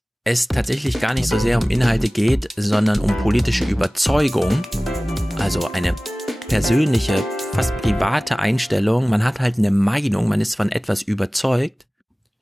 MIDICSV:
0, 0, Header, 1, 6, 480
1, 0, Start_track
1, 0, Tempo, 444444
1, 543, Time_signature, 4, 2, 24, 8
1, 10608, End_track
2, 0, Start_track
2, 0, Title_t, "Harp"
2, 0, Program_c, 0, 46
2, 4383, Note_on_c, 0, 74, 94
2, 4769, Note_off_c, 0, 74, 0
2, 4773, Note_on_c, 0, 74, 93
2, 5487, Note_off_c, 0, 74, 0
2, 5491, Note_on_c, 0, 74, 91
2, 5822, Note_on_c, 0, 72, 91
2, 6542, Note_on_c, 0, 69, 92
2, 6719, Note_off_c, 0, 69, 0
2, 7263, Note_on_c, 0, 67, 92
2, 7486, Note_off_c, 0, 74, 0
2, 7959, Note_off_c, 0, 72, 0
2, 8151, Note_off_c, 0, 67, 0
2, 8222, Note_on_c, 0, 65, 87
2, 8378, Note_off_c, 0, 65, 0
2, 8462, Note_on_c, 0, 65, 83
2, 8652, Note_off_c, 0, 65, 0
2, 10608, End_track
3, 0, Start_track
3, 0, Title_t, "Grand piano"
3, 0, Program_c, 1, 0
3, 1412, Note_on_c, 1, 71, 102
3, 1413, Note_on_c, 1, 60, 93
3, 1413, Note_on_c, 1, 67, 78
3, 1413, Note_on_c, 1, 69, 86
3, 1502, Note_off_c, 1, 71, 0
3, 1503, Note_off_c, 1, 60, 0
3, 1503, Note_off_c, 1, 67, 0
3, 1503, Note_off_c, 1, 69, 0
3, 3331, Note_on_c, 1, 64, 83
3, 3332, Note_on_c, 1, 62, 90
3, 3332, Note_on_c, 1, 67, 83
3, 3332, Note_on_c, 1, 71, 97
3, 3422, Note_off_c, 1, 62, 0
3, 3422, Note_off_c, 1, 64, 0
3, 3422, Note_off_c, 1, 67, 0
3, 3422, Note_off_c, 1, 71, 0
3, 5251, Note_on_c, 1, 64, 93
3, 5252, Note_on_c, 1, 65, 85
3, 5252, Note_on_c, 1, 67, 83
3, 5252, Note_on_c, 1, 72, 100
3, 5342, Note_off_c, 1, 64, 0
3, 5342, Note_off_c, 1, 65, 0
3, 5342, Note_off_c, 1, 67, 0
3, 5342, Note_off_c, 1, 72, 0
3, 7172, Note_on_c, 1, 62, 91
3, 7172, Note_on_c, 1, 65, 85
3, 7172, Note_on_c, 1, 67, 82
3, 7172, Note_on_c, 1, 72, 100
3, 7262, Note_off_c, 1, 62, 0
3, 7262, Note_off_c, 1, 65, 0
3, 7262, Note_off_c, 1, 67, 0
3, 7262, Note_off_c, 1, 72, 0
3, 7652, Note_on_c, 1, 62, 87
3, 7652, Note_on_c, 1, 65, 78
3, 7652, Note_on_c, 1, 67, 79
3, 7652, Note_on_c, 1, 72, 97
3, 8206, Note_off_c, 1, 65, 0
3, 8206, Note_off_c, 1, 67, 0
3, 8206, Note_off_c, 1, 72, 0
3, 8212, Note_off_c, 1, 62, 0
3, 8222, Note_on_c, 1, 64, 86
3, 8222, Note_on_c, 1, 65, 78
3, 8222, Note_on_c, 1, 67, 79
3, 8222, Note_on_c, 1, 72, 90
3, 8378, Note_off_c, 1, 64, 0
3, 8378, Note_off_c, 1, 65, 0
3, 8378, Note_off_c, 1, 67, 0
3, 8378, Note_off_c, 1, 72, 0
3, 8462, Note_on_c, 1, 64, 87
3, 8462, Note_on_c, 1, 65, 82
3, 8462, Note_on_c, 1, 72, 97
3, 8463, Note_on_c, 1, 67, 78
3, 8652, Note_off_c, 1, 64, 0
3, 8652, Note_off_c, 1, 65, 0
3, 8652, Note_off_c, 1, 67, 0
3, 8652, Note_off_c, 1, 72, 0
3, 10608, End_track
4, 0, Start_track
4, 0, Title_t, "String machine"
4, 0, Program_c, 2, 50
4, 4382, Note_on_c, 2, 67, 96
4, 4383, Note_on_c, 2, 60, 89
4, 4383, Note_on_c, 2, 64, 79
4, 4383, Note_on_c, 2, 65, 76
4, 6283, Note_off_c, 2, 67, 0
4, 6284, Note_off_c, 2, 64, 0
4, 6284, Note_off_c, 2, 65, 0
4, 6304, Note_on_c, 2, 62, 77
4, 6304, Note_on_c, 2, 65, 79
4, 6304, Note_on_c, 2, 69, 95
4, 8185, Note_off_c, 2, 60, 0
4, 8204, Note_off_c, 2, 62, 0
4, 8204, Note_off_c, 2, 65, 0
4, 8204, Note_off_c, 2, 69, 0
4, 10608, End_track
5, 0, Start_track
5, 0, Title_t, "Wobble bass"
5, 0, Program_c, 3, 39
5, 543, Note_on_c, 3, 33, 95
5, 671, Note_off_c, 3, 33, 0
5, 1263, Note_on_c, 3, 33, 85
5, 1477, Note_off_c, 3, 33, 0
5, 1504, Note_on_c, 3, 28, 83
5, 2202, Note_off_c, 3, 28, 0
5, 2463, Note_on_c, 3, 28, 96
5, 2591, Note_off_c, 3, 28, 0
5, 3183, Note_on_c, 3, 28, 85
5, 3397, Note_off_c, 3, 28, 0
5, 3422, Note_on_c, 3, 35, 84
5, 4122, Note_off_c, 3, 35, 0
5, 4383, Note_on_c, 3, 26, 102
5, 4511, Note_off_c, 3, 26, 0
5, 5102, Note_on_c, 3, 26, 85
5, 5316, Note_off_c, 3, 26, 0
5, 5341, Note_on_c, 3, 33, 83
5, 6041, Note_off_c, 3, 33, 0
5, 6303, Note_on_c, 3, 31, 100
5, 6431, Note_off_c, 3, 31, 0
5, 7022, Note_on_c, 3, 31, 86
5, 7237, Note_off_c, 3, 31, 0
5, 8132, Note_on_c, 3, 43, 98
5, 8210, Note_off_c, 3, 43, 0
5, 8223, Note_on_c, 3, 26, 98
5, 8379, Note_off_c, 3, 26, 0
5, 8463, Note_on_c, 3, 26, 106
5, 8686, Note_off_c, 3, 26, 0
5, 10608, End_track
6, 0, Start_track
6, 0, Title_t, "Drums"
6, 543, Note_on_c, 9, 36, 121
6, 651, Note_off_c, 9, 36, 0
6, 692, Note_on_c, 9, 42, 51
6, 783, Note_on_c, 9, 46, 114
6, 800, Note_off_c, 9, 42, 0
6, 891, Note_off_c, 9, 46, 0
6, 932, Note_on_c, 9, 36, 60
6, 932, Note_on_c, 9, 42, 71
6, 1022, Note_on_c, 9, 38, 120
6, 1040, Note_off_c, 9, 36, 0
6, 1040, Note_off_c, 9, 42, 0
6, 1130, Note_off_c, 9, 38, 0
6, 1172, Note_on_c, 9, 26, 70
6, 1172, Note_on_c, 9, 42, 53
6, 1263, Note_on_c, 9, 46, 113
6, 1280, Note_off_c, 9, 26, 0
6, 1280, Note_off_c, 9, 42, 0
6, 1371, Note_off_c, 9, 46, 0
6, 1412, Note_on_c, 9, 42, 68
6, 1520, Note_off_c, 9, 42, 0
6, 1652, Note_on_c, 9, 42, 36
6, 1742, Note_on_c, 9, 46, 118
6, 1743, Note_on_c, 9, 36, 106
6, 1760, Note_off_c, 9, 42, 0
6, 1850, Note_off_c, 9, 46, 0
6, 1851, Note_off_c, 9, 36, 0
6, 1892, Note_on_c, 9, 26, 34
6, 1892, Note_on_c, 9, 42, 68
6, 1983, Note_on_c, 9, 38, 121
6, 2000, Note_off_c, 9, 26, 0
6, 2000, Note_off_c, 9, 42, 0
6, 2091, Note_off_c, 9, 38, 0
6, 2222, Note_on_c, 9, 46, 106
6, 2330, Note_off_c, 9, 46, 0
6, 2372, Note_on_c, 9, 42, 65
6, 2463, Note_on_c, 9, 36, 127
6, 2480, Note_off_c, 9, 42, 0
6, 2571, Note_off_c, 9, 36, 0
6, 2612, Note_on_c, 9, 42, 51
6, 2702, Note_on_c, 9, 46, 109
6, 2720, Note_off_c, 9, 42, 0
6, 2810, Note_off_c, 9, 46, 0
6, 2852, Note_on_c, 9, 42, 67
6, 2942, Note_on_c, 9, 38, 121
6, 2960, Note_off_c, 9, 42, 0
6, 3050, Note_off_c, 9, 38, 0
6, 3092, Note_on_c, 9, 26, 68
6, 3092, Note_on_c, 9, 42, 54
6, 3182, Note_on_c, 9, 46, 108
6, 3200, Note_off_c, 9, 26, 0
6, 3200, Note_off_c, 9, 42, 0
6, 3290, Note_off_c, 9, 46, 0
6, 3332, Note_on_c, 9, 42, 64
6, 3440, Note_off_c, 9, 42, 0
6, 3572, Note_on_c, 9, 42, 37
6, 3662, Note_on_c, 9, 46, 116
6, 3663, Note_on_c, 9, 36, 113
6, 3680, Note_off_c, 9, 42, 0
6, 3770, Note_off_c, 9, 46, 0
6, 3771, Note_off_c, 9, 36, 0
6, 3813, Note_on_c, 9, 26, 34
6, 3813, Note_on_c, 9, 42, 67
6, 3903, Note_on_c, 9, 38, 127
6, 3921, Note_off_c, 9, 26, 0
6, 3921, Note_off_c, 9, 42, 0
6, 4011, Note_off_c, 9, 38, 0
6, 4143, Note_on_c, 9, 46, 107
6, 4251, Note_off_c, 9, 46, 0
6, 4293, Note_on_c, 9, 42, 62
6, 4381, Note_on_c, 9, 82, 57
6, 4383, Note_on_c, 9, 36, 127
6, 4401, Note_off_c, 9, 42, 0
6, 4489, Note_off_c, 9, 82, 0
6, 4491, Note_off_c, 9, 36, 0
6, 4533, Note_on_c, 9, 42, 51
6, 4535, Note_on_c, 9, 82, 29
6, 4623, Note_on_c, 9, 46, 104
6, 4625, Note_off_c, 9, 82, 0
6, 4625, Note_on_c, 9, 82, 91
6, 4641, Note_off_c, 9, 42, 0
6, 4731, Note_off_c, 9, 46, 0
6, 4733, Note_off_c, 9, 82, 0
6, 4772, Note_on_c, 9, 36, 64
6, 4772, Note_on_c, 9, 42, 67
6, 4780, Note_on_c, 9, 82, 40
6, 4862, Note_on_c, 9, 38, 124
6, 4868, Note_off_c, 9, 82, 0
6, 4868, Note_on_c, 9, 82, 52
6, 4880, Note_off_c, 9, 36, 0
6, 4880, Note_off_c, 9, 42, 0
6, 4970, Note_off_c, 9, 38, 0
6, 4976, Note_off_c, 9, 82, 0
6, 5012, Note_on_c, 9, 26, 69
6, 5012, Note_on_c, 9, 42, 52
6, 5013, Note_on_c, 9, 82, 27
6, 5101, Note_off_c, 9, 82, 0
6, 5101, Note_on_c, 9, 82, 97
6, 5103, Note_on_c, 9, 46, 105
6, 5120, Note_off_c, 9, 26, 0
6, 5120, Note_off_c, 9, 42, 0
6, 5209, Note_off_c, 9, 82, 0
6, 5211, Note_off_c, 9, 46, 0
6, 5250, Note_on_c, 9, 82, 44
6, 5252, Note_on_c, 9, 42, 66
6, 5337, Note_off_c, 9, 82, 0
6, 5337, Note_on_c, 9, 82, 54
6, 5360, Note_off_c, 9, 42, 0
6, 5445, Note_off_c, 9, 82, 0
6, 5491, Note_on_c, 9, 82, 27
6, 5493, Note_on_c, 9, 42, 35
6, 5581, Note_off_c, 9, 82, 0
6, 5581, Note_on_c, 9, 82, 104
6, 5582, Note_on_c, 9, 46, 113
6, 5583, Note_on_c, 9, 36, 113
6, 5601, Note_off_c, 9, 42, 0
6, 5689, Note_off_c, 9, 82, 0
6, 5690, Note_off_c, 9, 46, 0
6, 5691, Note_off_c, 9, 36, 0
6, 5732, Note_on_c, 9, 26, 33
6, 5732, Note_on_c, 9, 42, 62
6, 5734, Note_on_c, 9, 82, 41
6, 5822, Note_on_c, 9, 38, 127
6, 5823, Note_off_c, 9, 82, 0
6, 5823, Note_on_c, 9, 82, 52
6, 5840, Note_off_c, 9, 26, 0
6, 5840, Note_off_c, 9, 42, 0
6, 5930, Note_off_c, 9, 38, 0
6, 5931, Note_off_c, 9, 82, 0
6, 5971, Note_on_c, 9, 82, 29
6, 6060, Note_off_c, 9, 82, 0
6, 6060, Note_on_c, 9, 82, 96
6, 6062, Note_on_c, 9, 46, 102
6, 6168, Note_off_c, 9, 82, 0
6, 6170, Note_off_c, 9, 46, 0
6, 6211, Note_on_c, 9, 42, 64
6, 6218, Note_on_c, 9, 82, 42
6, 6302, Note_off_c, 9, 82, 0
6, 6302, Note_on_c, 9, 82, 52
6, 6303, Note_on_c, 9, 36, 126
6, 6319, Note_off_c, 9, 42, 0
6, 6410, Note_off_c, 9, 82, 0
6, 6411, Note_off_c, 9, 36, 0
6, 6452, Note_on_c, 9, 42, 52
6, 6458, Note_on_c, 9, 82, 27
6, 6542, Note_on_c, 9, 46, 104
6, 6546, Note_off_c, 9, 82, 0
6, 6546, Note_on_c, 9, 82, 89
6, 6560, Note_off_c, 9, 42, 0
6, 6650, Note_off_c, 9, 46, 0
6, 6654, Note_off_c, 9, 82, 0
6, 6692, Note_on_c, 9, 42, 64
6, 6700, Note_on_c, 9, 82, 46
6, 6782, Note_off_c, 9, 82, 0
6, 6782, Note_on_c, 9, 82, 54
6, 6783, Note_on_c, 9, 38, 127
6, 6800, Note_off_c, 9, 42, 0
6, 6890, Note_off_c, 9, 82, 0
6, 6891, Note_off_c, 9, 38, 0
6, 6932, Note_on_c, 9, 26, 70
6, 6932, Note_on_c, 9, 42, 52
6, 6935, Note_on_c, 9, 82, 26
6, 7017, Note_off_c, 9, 82, 0
6, 7017, Note_on_c, 9, 82, 90
6, 7023, Note_on_c, 9, 46, 106
6, 7040, Note_off_c, 9, 26, 0
6, 7040, Note_off_c, 9, 42, 0
6, 7125, Note_off_c, 9, 82, 0
6, 7131, Note_off_c, 9, 46, 0
6, 7169, Note_on_c, 9, 82, 43
6, 7173, Note_on_c, 9, 42, 65
6, 7259, Note_off_c, 9, 82, 0
6, 7259, Note_on_c, 9, 82, 54
6, 7281, Note_off_c, 9, 42, 0
6, 7367, Note_off_c, 9, 82, 0
6, 7411, Note_on_c, 9, 82, 30
6, 7413, Note_on_c, 9, 42, 37
6, 7503, Note_off_c, 9, 82, 0
6, 7503, Note_on_c, 9, 36, 105
6, 7503, Note_on_c, 9, 46, 108
6, 7503, Note_on_c, 9, 82, 90
6, 7521, Note_off_c, 9, 42, 0
6, 7611, Note_off_c, 9, 36, 0
6, 7611, Note_off_c, 9, 46, 0
6, 7611, Note_off_c, 9, 82, 0
6, 7651, Note_on_c, 9, 82, 42
6, 7653, Note_on_c, 9, 26, 32
6, 7653, Note_on_c, 9, 42, 65
6, 7743, Note_on_c, 9, 38, 127
6, 7750, Note_off_c, 9, 82, 0
6, 7750, Note_on_c, 9, 82, 56
6, 7761, Note_off_c, 9, 26, 0
6, 7761, Note_off_c, 9, 42, 0
6, 7851, Note_off_c, 9, 38, 0
6, 7858, Note_off_c, 9, 82, 0
6, 7890, Note_on_c, 9, 82, 29
6, 7982, Note_on_c, 9, 46, 101
6, 7991, Note_off_c, 9, 82, 0
6, 7991, Note_on_c, 9, 82, 86
6, 8090, Note_off_c, 9, 46, 0
6, 8099, Note_off_c, 9, 82, 0
6, 8132, Note_on_c, 9, 42, 63
6, 8132, Note_on_c, 9, 82, 38
6, 8223, Note_on_c, 9, 36, 120
6, 8240, Note_off_c, 9, 42, 0
6, 8240, Note_off_c, 9, 82, 0
6, 8331, Note_off_c, 9, 36, 0
6, 8463, Note_on_c, 9, 36, 115
6, 8571, Note_off_c, 9, 36, 0
6, 10608, End_track
0, 0, End_of_file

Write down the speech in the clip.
es tatsächlich gar nicht so sehr um Inhalte geht, sondern um politische Überzeugung, also eine persönliche, fast private Einstellung, man hat halt eine Meinung, man ist von etwas überzeugt,